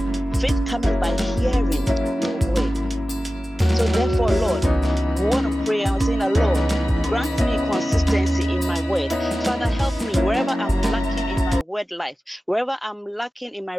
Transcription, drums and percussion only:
0.00 maracas soft
0.14 closed hi-hat medium
0.34 kick medium
0.34 maracas medium
0.49 kick loud
0.49 closed hi-hat medium
0.49 maracas medium
0.68 maracas soft
0.83 closed hi-hat medium
1.04 snare soft
1.04 maracas medium
1.18 snare loud
1.18 closed hi-hat medium
1.18 maracas medium
1.38 kick medium
1.38 maracas soft
1.53 closed hi-hat medium
1.72 closed hi-hat soft
1.72 triangle medium
1.72 maracas medium
1.86 kick loud
1.86 closed hi-hat medium
1.86 maracas medium
2.06 maracas soft
2.22 snare medium
2.22 closed hi-hat medium
2.41 kick medium
2.41 maracas medium
2.56 snare loud
2.56 closed hi-hat medium
2.56 maracas medium
2.75 closed hi-hat soft
2.75 maracas soft
2.91 closed hi-hat medium
3.09 triangle medium
3.09 maracas medium
3.25 closed hi-hat medium
3.25 maracas medium
3.44 maracas soft
3.59 snare medium
3.59 closed hi-hat medium
3.59 triangle medium
3.69 snare medium
3.69 closed hi-hat medium
3.79 snare medium
3.79 closed hi-hat medium
3.79 maracas medium
3.86 snare medium
3.86 closed hi-hat medium
3.94 snare loud
3.94 closed hi-hat medium
3.94 maracas medium
4.13 kick medium
4.13 maracas soft
4.28 kick medium
4.28 open hi-hat medium
4.48 snare soft
4.48 maracas medium
4.62 kick loud
4.62 closed hi-hat medium
4.62 maracas medium
4.82 snare soft
4.82 maracas soft
4.97 closed hi-hat medium
5.17 maracas medium
5.32 snare loud
5.32 closed hi-hat medium
5.32 maracas medium
5.52 maracas soft
5.66 closed hi-hat medium
5.86 kick medium
5.86 maracas medium
6.01 kick loud
6.01 closed hi-hat medium
6.01 maracas medium
6.20 maracas soft
6.35 closed hi-hat medium
6.55 snare soft
6.55 maracas medium
6.69 snare loud
6.69 closed hi-hat medium
6.69 maracas medium
6.88 kick medium
6.88 maracas soft
7.04 closed hi-hat medium
7.23 closed hi-hat soft
7.23 triangle medium
7.23 maracas medium
7.38 kick loud
7.38 closed hi-hat medium
7.38 maracas medium
7.58 maracas soft
7.73 snare medium
7.73 closed hi-hat medium
7.92 kick loud
7.92 maracas medium
8.07 snare loud
8.07 closed hi-hat medium
8.07 maracas medium
8.26 closed hi-hat soft
8.26 maracas soft
8.41 closed hi-hat medium
8.61 triangle medium
8.61 maracas medium
8.76 closed hi-hat medium
8.76 maracas medium
8.96 maracas soft
9.10 closed hi-hat medium
9.10 triangle soft
9.31 snare soft
9.31 maracas medium
9.45 snare loud
9.45 closed hi-hat medium
9.45 maracas medium
9.65 kick medium
9.65 maracas soft
9.79 kick medium
9.79 open hi-hat medium
10.00 snare soft
10.00 maracas medium
10.14 kick loud
10.14 closed hi-hat medium
10.14 maracas medium
10.34 snare soft
10.34 maracas soft
10.49 closed hi-hat medium
10.69 maracas medium
10.83 snare loud
10.83 closed hi-hat medium
10.83 maracas medium
11.04 maracas soft
11.18 closed hi-hat medium
11.37 kick medium
11.37 maracas medium
11.52 kick loud
11.52 closed hi-hat medium
11.52 maracas medium

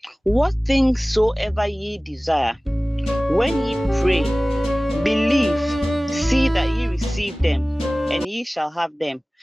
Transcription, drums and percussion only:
2.66 brush sweep soft
2.66 kick soft
3.06 snare medium
3.06 hi-hat pedal soft
3.46 snare medium
3.46 hi-hat pedal medium
3.71 snare soft
3.85 brush sweep soft
3.85 kick soft
3.98 snare soft
4.11 snare soft
4.24 snare medium
4.24 hi-hat pedal medium
4.49 snare soft
4.63 snare medium
4.63 hi-hat pedal medium
4.89 snare soft
5.03 brush sweep soft
5.03 kick soft
5.28 snare soft
5.42 snare medium
5.42 hi-hat pedal medium
5.68 snare soft
5.82 snare medium
5.82 hi-hat pedal medium
6.08 snare soft
6.22 brush sweep soft
6.22 kick soft
7.01 snare medium
7.01 hi-hat pedal medium
7.26 snare soft
7.40 brush sweep soft
7.40 kick soft
7.79 snare medium
7.79 hi-hat pedal medium
8.06 snare soft
8.20 snare medium
8.20 hi-hat pedal medium

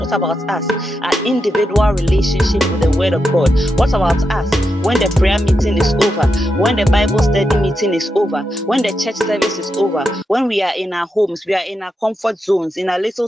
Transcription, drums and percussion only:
0.70 cross-stick loud
1.12 snare loud
1.55 cross-stick medium
1.76 kick loud
1.76 closed hi-hat medium
1.98 closed hi-hat medium
2.08 kick loud
2.08 closed hi-hat medium
2.40 kick medium
2.40 cross-stick loud
2.40 closed hi-hat medium
2.61 snare loud
2.82 kick loud
2.82 closed hi-hat soft
2.93 closed hi-hat medium
3.25 cross-stick medium
3.25 closed hi-hat medium
3.46 kick loud
3.46 closed hi-hat medium
3.68 closed hi-hat medium
3.78 kick loud
3.78 closed hi-hat medium
4.10 kick medium
4.10 cross-stick loud
4.10 closed hi-hat medium
4.52 kick loud
4.52 snare loud
4.63 closed hi-hat medium
4.84 closed hi-hat medium
4.95 cross-stick medium
4.95 snare medium
4.95 closed hi-hat medium
5.00 closed hi-hat medium
5.06 closed hi-hat medium
5.11 closed hi-hat medium
5.16 kick loud
5.16 closed hi-hat medium
5.38 closed hi-hat medium
5.48 kick loud
5.48 closed hi-hat medium
5.80 kick medium
5.80 cross-stick loud
5.80 closed hi-hat medium
6.01 snare loud
6.23 kick loud
6.23 closed hi-hat soft
6.34 closed hi-hat medium
6.66 cross-stick medium
6.66 closed hi-hat medium
6.87 kick loud
6.87 closed hi-hat medium
7.08 closed hi-hat medium
7.18 kick loud
7.18 closed hi-hat medium
7.50 kick medium
7.50 cross-stick loud
7.50 closed hi-hat medium
8.57 closed hi-hat medium
8.78 closed hi-hat medium
8.89 closed hi-hat medium
9.21 cross-stick loud
9.21 closed hi-hat medium
9.42 snare loud
9.63 closed hi-hat soft
9.74 closed hi-hat medium
10.06 cross-stick medium
10.06 closed hi-hat medium

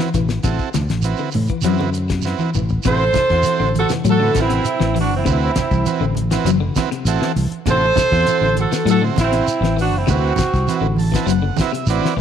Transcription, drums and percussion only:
0.14 kick medium
0.14 snare soft
0.14 closed hi-hat soft
0.14 low conga medium
0.14 shekere medium
0.29 snare medium
0.29 shekere soft
0.43 kick medium
0.43 snare soft
0.43 closed hi-hat medium
0.43 shekere medium
0.59 kick medium
0.59 shekere soft
0.74 snare medium
0.74 closed hi-hat medium
0.74 high conga medium
0.74 low conga medium
0.74 shekere medium
0.88 snare medium
0.88 closed hi-hat soft
0.88 high conga medium
0.88 shekere soft
1.02 closed hi-hat medium
1.02 shekere medium
1.17 shekere soft
1.31 open hi-hat medium
1.31 high conga medium
1.31 low conga medium
1.31 shekere medium
1.47 kick medium
1.47 closed hi-hat soft
1.47 shekere soft
1.61 closed hi-hat medium
1.61 high conga medium
1.61 shekere medium
1.78 high conga medium
1.78 shekere soft
1.93 closed hi-hat soft
1.93 shekere medium
2.09 kick medium
2.09 snare medium
2.09 closed hi-hat soft
2.09 shekere soft
2.22 shekere medium
2.26 snare soft
2.38 high conga medium
2.38 shekere soft
2.54 mid tom medium
2.54 low conga medium
2.54 shekere medium
2.69 floor tom medium
2.69 shekere soft
2.83 kick medium
2.83 closed hi-hat medium
2.83 low conga medium
2.83 shekere medium
3.13 kick medium
3.13 snare medium
3.13 closed hi-hat medium
3.13 high conga medium
3.13 low conga medium
3.13 shekere medium
3.29 kick medium
3.29 snare soft
3.29 shekere soft
3.43 closed hi-hat medium
3.43 high conga medium
3.43 shekere medium
3.75 closed hi-hat medium
3.75 high conga medium
3.75 shekere soft
3.89 snare medium
3.89 closed hi-hat medium
3.89 low conga medium
3.89 shekere medium
4.05 closed hi-hat medium
4.05 high conga medium
4.05 shekere medium
4.35 kick medium
4.35 snare medium
4.35 closed hi-hat soft
4.35 high conga medium
4.35 shekere medium
4.49 snare soft
4.49 closed hi-hat medium
4.49 shekere soft
4.65 closed hi-hat medium
4.65 shekere loud
4.80 snare medium
4.95 open hi-hat medium
4.95 high conga medium
4.95 shekere soft
5.26 kick medium
5.26 closed hi-hat medium
5.26 low conga medium
5.26 shekere medium
5.56 kick medium
5.56 snare medium
5.56 closed hi-hat medium
5.56 high conga medium
5.56 low conga medium
5.56 shekere medium
5.71 kick medium
5.71 high conga medium
5.71 shekere soft
5.85 closed hi-hat medium
5.85 high conga medium
5.85 shekere medium
6.15 closed hi-hat medium
6.15 high conga medium
6.15 shekere soft
6.31 snare medium
6.31 closed hi-hat medium
6.31 shekere medium
6.46 closed hi-hat medium
6.46 high conga medium
6.46 shekere medium
6.76 kick medium
6.76 snare medium
6.76 closed hi-hat medium
6.76 high conga loud
6.76 shekere medium
6.92 closed hi-hat medium
6.92 shekere soft
7.06 closed hi-hat medium
7.06 shekere medium
7.22 snare medium
7.36 open hi-hat medium
7.36 high conga medium
7.36 shekere soft
7.52 closed hi-hat medium
7.66 kick medium
7.66 closed hi-hat medium
7.66 low conga medium
7.66 shekere medium
7.96 kick medium
7.96 snare medium
7.96 closed hi-hat medium
7.96 high conga loud
7.96 low conga medium
7.96 shekere medium
8.11 kick medium
8.11 snare soft
8.11 high conga medium
8.11 shekere soft
8.26 closed hi-hat medium
8.26 high conga medium
8.26 shekere medium
8.57 closed hi-hat medium
8.57 high conga medium
8.57 shekere soft
8.72 snare medium
8.72 closed hi-hat medium
8.72 shekere medium
8.87 closed hi-hat medium
8.87 shekere medium
9.16 kick medium
9.16 snare medium
9.16 closed hi-hat medium
9.16 high conga medium
9.16 shekere medium
9.32 snare soft
9.32 closed hi-hat medium
9.32 shekere soft
9.47 closed hi-hat medium
9.47 shekere medium
9.63 snare medium
9.78 open hi-hat medium
9.78 shekere soft
10.07 kick medium
10.07 closed hi-hat medium
10.07 low conga medium
10.07 shekere medium
10.36 kick medium
10.36 snare medium
10.36 closed hi-hat medium
10.36 high conga medium
10.36 low conga medium
10.36 shekere medium
10.54 kick medium
10.54 snare soft
10.54 shekere soft
10.67 closed hi-hat medium
10.67 high conga medium
10.67 shekere medium
10.96 open hi-hat medium
10.96 high conga medium
10.96 shekere soft
11.14 kick medium
11.14 snare medium
11.14 closed hi-hat soft
11.14 shekere medium
11.27 closed hi-hat medium
11.27 shekere medium
11.57 kick medium
11.57 snare medium
11.57 closed hi-hat medium
11.57 high conga loud
11.57 shekere medium
11.73 closed hi-hat medium
11.73 shekere soft
11.86 closed hi-hat medium
11.86 shekere medium
12.05 snare medium

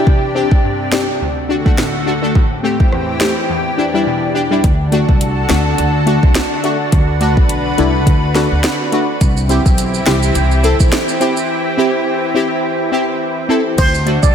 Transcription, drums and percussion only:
0.07 kick loud
0.51 kick medium
0.92 snare loud
1.66 kick medium
1.78 snare loud
2.35 kick loud
2.80 kick medium
2.92 cross-stick medium
3.21 snare loud
4.64 kick loud
4.64 closed hi-hat medium
4.92 closed hi-hat medium
5.09 kick medium
5.21 closed hi-hat medium
5.50 snare loud
5.50 closed hi-hat medium
5.78 closed hi-hat medium
6.07 closed hi-hat soft
6.23 kick loud
6.35 snare loud
6.35 closed hi-hat medium
6.64 closed hi-hat medium
6.92 kick loud
6.92 closed hi-hat medium
7.21 closed hi-hat medium
7.37 kick loud
7.49 closed hi-hat medium
7.78 closed hi-hat medium
8.07 kick medium
8.07 closed hi-hat medium
8.35 snare medium
8.35 closed hi-hat soft
8.64 snare loud
8.64 closed hi-hat medium
8.92 closed hi-hat medium
9.21 kick loud
9.21 closed hi-hat medium
9.21 maracas medium
9.37 maracas medium
9.49 closed hi-hat medium
9.49 maracas medium
9.66 kick loud
9.66 maracas medium
9.78 closed hi-hat medium
9.78 maracas medium
9.94 maracas medium
10.06 snare loud
10.06 closed hi-hat medium
10.23 maracas medium
10.35 closed hi-hat medium
10.35 maracas medium
10.51 maracas medium
10.64 closed hi-hat medium
10.64 maracas medium
10.80 kick medium
10.80 maracas medium
10.92 snare loud
10.92 closed hi-hat medium
10.92 maracas medium
11.08 maracas medium
11.21 closed hi-hat medium
11.21 maracas medium
11.37 maracas medium
13.78 kick loud
13.78 closed hi-hat medium
13.78 crash medium
13.78 maracas medium
13.94 maracas medium
14.07 closed hi-hat medium
14.23 kick loud
14.23 maracas medium

